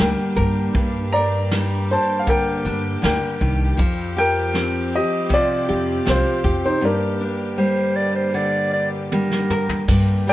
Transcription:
Already playing: G2 D3 G3 A#3 D4 G4 A#4 G5
0.00 D2 A#4
0.36 G2 A#4, kick, closed hi-hat
0.74 G2, kick, closed hi-hat
1.12 A#4 D5 A#5, closed hi-hat
1.51 G3, snare, closed hi-hat
1.90 C5 A5, closed hi-hat
2.19 F5
2.27 D3 A#4 G5, kick, closed hi-hat
2.64 G2 D4, closed hi-hat
3.02 D2 D3 A#4 G5, snare, closed hi-hat
3.41 C2 D#3, kick, closed hi-hat
3.77 F2 F3 C4, kick, closed hi-hat
4.17 G4 A#4 G5, closed hi-hat
4.53 C4, snare, closed hi-hat
4.92 D#5, closed hi-hat
4.97 G4
5.29 C3, kick, closed hi-hat
5.34 F4 D5
5.68 F2 G4, closed hi-hat
6.06 C2 C4 C5, snare, closed hi-hat
6.11 F4
6.44 F2 G4, kick, closed hi-hat
6.66 D#4 C5
6.81 G2 D3 A#3
6.85 D4 A#4
7.21 D4
7.58 G3 C5
7.96 D5
8.16 C5
8.34 D3 D5
8.73 D5
9.12 G3 A#4, high tom
9.31 snare
9.50 A#4, mid tom
9.69 floor tom
9.88 G2 D3 G3 A#3 G4, kick, crash
10.27 G3 D5 G5, ride

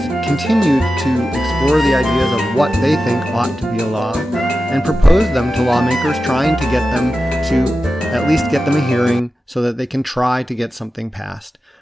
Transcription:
Already playing: F2 G2 G5
0.09 F2 F3 F4 F5, high bongo, maracas
0.27 F3 F4 F5, high bongo, high conga, maracas
0.44 A2 A3 A4 C5 A5, high bongo, high conga, claves, maracas
0.62 high bongo, high conga, maracas
0.79 F2 B2 F3 F4 F5 B5, high conga, maracas
0.97 A2 A5, high bongo, high conga, claves, maracas
1.14 G2 A3 A4 C5, high bongo, high conga, maracas
1.18 G5
1.32 C2 B2 A3 A4 C5 B5, high bongo, low bongo, high conga, maracas
1.49 E3 E4 E5, high bongo, maracas
1.68 A#2 A#5, high bongo, high conga, claves, maracas
1.84 G3 G4 A#4, high bongo, high conga, maracas
2.03 C3 E3 E4 E5 C6, high bongo, high conga, maracas
2.20 G2 G3 G4 A#4, high conga, maracas
2.38 A#2 A#5, high bongo, high conga, low conga, claves, maracas
2.56 A2 G3 G4 A#4 A5, high bongo, high conga, low conga, maracas
2.73 G2, high bongo, low bongo, high conga, claves, maracas
2.91 F3 F4 F5, high bongo, high conga, maracas
3.08 F3 F4 F5, high bongo, high conga, maracas
3.26 B3 B4 D5, high bongo, high conga, claves, maracas
3.44 high bongo, high conga, maracas
3.61 B2 F3 F4 F5, high conga, maracas
3.79 high bongo, high conga, claves, maracas
3.96 B3 B4 D5, high bongo, high conga, maracas
4.14 D2 G2 B3 B4 D5, high bongo, low bongo, high conga, maracas
4.32 F2 F3 F4 F5, high bongo, high conga, maracas
4.50 high bongo, claves, maracas
4.67 B3 B4 D5, high bongo, high conga, maracas
4.85 F3 F4 F5, high bongo, high conga, maracas
5.02 D2 E2 B3 B4 D5 E5, high conga, maracas
5.20 high bongo, high conga, low conga, claves, maracas
5.37 G2 B3 B4 D5 G5, high bongo, high conga, maracas
5.55 F2, high bongo, low bongo, high conga, claves, maracas
5.71 A2 F3 F4 F5 A5, high bongo, high conga, maracas
5.89 B2 F3 F4 F5 B5, high bongo, high conga, maracas
6.06 G2 A3 A4 C5 G5, high bongo, high conga, claves, maracas
6.26 high bongo, high conga, maracas
6.42 C2 F2 F3 F4 F5, maracas
6.59 A2 A5, high bongo, high conga, claves, maracas
6.79 A3 A4 C5, high bongo, high conga, maracas
6.94 C2 G2 A3 A4 C5 G5, high bongo, low bongo, high conga, maracas
7.12 E2 E3 E4 E5, high bongo, maracas
7.31 high bongo, high conga, claves, maracas
7.49 G3 G4 A#4, high bongo, high conga, maracas
7.66 E3 E4 E5, high bongo, high conga, maracas
7.83 D2 F2 A3 A4 C5 D5, high conga, maracas
8.00 D#2 D#5, high bongo, high conga, low conga, claves, maracas
8.17 F2 A3 A4 C5 F5, high bongo, high conga, low conga, maracas
8.36 G2, high bongo, low bongo, high conga, claves, maracas
8.54 G2 F3 F4 F5 G5, high bongo, maracas
8.71 F3 F4 F5, high bongo, high conga, maracas
8.89 B3 B4 D5, high bongo, high conga, claves, maracas
9.06 high bongo, high conga, maracas

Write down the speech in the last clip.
continued to explore the ideas of what they think ought to be a law and propose them to lawmakers, trying to get them to at least get them a hearing so that they can try to get something passed.